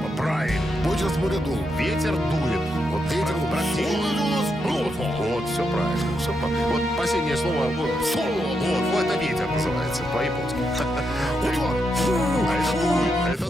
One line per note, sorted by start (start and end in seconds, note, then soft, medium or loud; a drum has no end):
0.00 0.26 D#2 soft
0.00 0.22 F#3 soft
0.00 1.87 F#3 soft
0.00 0.44 G#3 medium
0.00 0.22 D#4 soft
0.00 0.86 D#4 soft
0.00 0.44 G#4 medium
0.00 0.13 A#4 soft
0.00 1.24 A#4 soft
0.00 1.98 D#5 soft
0.00 0.13 D#6 soft
0.05 0.12 D#3 medium
0.05 3.98 F#4 soft
0.13 0.20 D#3 medium
0.21 0.28 D#3 medium
0.29 0.37 D#3 medium
0.38 0.45 D#3 medium
0.47 4.92 D#2 medium
0.47 4.38 D#3 medium
0.47 0.87 F#3 medium
0.47 1.58 A#3 medium
0.47 0.87 F#4 medium
0.47 1.58 A#4 medium
0.47 1.59 D#5 medium
0.47 concert bass drum medium
0.47 crash medium
0.85 1.06 F3 medium
0.85 1.61 D#4 soft
0.85 1.05 F4 medium
1.06 1.25 D#3 medium
1.06 1.25 D#4 medium
1.24 1.44 B2 medium
1.24 1.44 B3 medium
1.43 1.63 C#3 medium
1.43 1.62 C#4 medium
1.63 2.18 D#3 medium
1.63 2.72 A#3 medium
1.63 2.18 D#4 medium
1.63 3.11 D#4 medium
1.63 2.72 A#4 medium
1.63 2.72 D#5 medium
1.99 4.23 D#5 medium
2.18 2.37 F3 medium
2.18 2.37 F4 medium
2.37 2.74 F#3 medium
2.37 2.75 F#4 medium
2.37 3.49 A#4 medium
2.74 3.31 D#3 medium
2.74 4.92 A#3 medium
2.74 5.35 A#3 soft
2.74 3.31 D#4 medium
2.74 4.92 A#4 medium
2.74 4.92 D#5 medium
3.13 3.86 D#4 soft
3.31 3.49 F3 medium
3.31 3.50 F4 medium
3.49 3.86 F#3 medium
3.49 3.87 F#4 medium
3.49 4.60 A#4 soft
3.86 4.60 G#3 medium
3.86 5.00 D#4 medium
3.86 4.60 G#4 medium
4.25 5.00 D#5 medium
4.60 4.96 F#3 medium
4.60 4.97 F#4 medium
4.60 6.17 A#4 soft
4.96 7.29 D2 medium
4.96 7.32 D3 medium
4.96 6.15 F3 medium
4.96 6.15 A#3 medium
4.96 6.18 F4 medium
4.96 6.15 A#4 medium
4.96 6.15 F5 medium
5.36 9.26 A#3 medium
5.78 6.55 F4 soft
6.16 7.26 A#3 medium
6.16 7.80 A#3 medium
6.16 7.26 A#4 medium
6.16 7.80 A#4 loud
6.16 6.91 A#4 medium
6.16 7.26 F5 medium
6.56 7.32 F4 medium
6.93 8.02 A#4 medium
7.28 9.44 D#2 medium
7.28 9.51 D#3 medium
7.28 8.37 A#3 medium
7.28 8.37 A#4 medium
7.28 8.38 D#5 medium
7.66 8.39 D#4 medium
7.84 8.02 B3 medium
7.84 8.03 B4 medium
8.02 8.21 A#3 medium
8.02 8.21 A#4 medium
8.21 8.39 G#3 medium
8.21 8.39 G#4 medium
8.38 9.49 F#3 medium
8.38 9.46 A#3 medium
8.38 10.20 D#4 medium
8.38 9.48 F#4 loud
8.38 9.46 A#4 medium
8.38 8.93 D#5 medium
8.76 10.56 D#5 soft
8.93 9.48 F5 medium
9.12 9.51 A#4 medium
9.48 13.35 B1 medium
9.48 13.35 B2 medium
9.48 9.66 D#3 medium
9.48 9.66 D#4 medium
9.48 10.56 D#4 medium
9.48 10.56 B4 medium
9.48 10.56 F#5 medium
9.67 9.85 B2 medium
9.67 9.85 B3 medium
9.85 10.57 C#3 medium
9.85 11.99 B3 medium
9.85 10.56 C#4 medium
10.21 12.35 D#4 medium
10.56 11.11 B2 medium
10.56 11.10 B3 medium
10.56 11.62 D#4 medium
10.56 11.62 B4 medium
10.56 11.27 D#5 medium
10.56 11.62 F#5 medium
10.93 13.09 B4 medium
11.10 11.29 C#3 medium
11.10 11.28 C#4 medium
11.27 11.65 D#3 medium
11.27 11.63 D#4 medium
11.27 12.71 D#5 medium
11.64 12.18 B2 medium
11.64 13.35 F#3 medium
11.64 12.19 B3 loud
11.64 13.35 D#4 medium
11.64 13.35 B4 medium
11.64 13.35 F#5 medium
12.00 13.35 B3 medium
12.18 12.37 C#3 medium
12.18 12.36 C#4 medium
12.36 12.74 D#3 medium
12.36 12.73 D#4 medium
12.36 13.35 D#4 medium
12.72 13.35 F3 medium
12.72 13.35 F4 loud
12.72 13.35 D#5 medium
13.10 13.35 B4 medium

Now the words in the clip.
правильно. Ветер с моря дул. Ветер дует. Вот Ветер пра- практически. Вот, все правильно. Все по- Вот последнее слово. Вот, вот, вот, это ветер называется по-японски. А это дует, это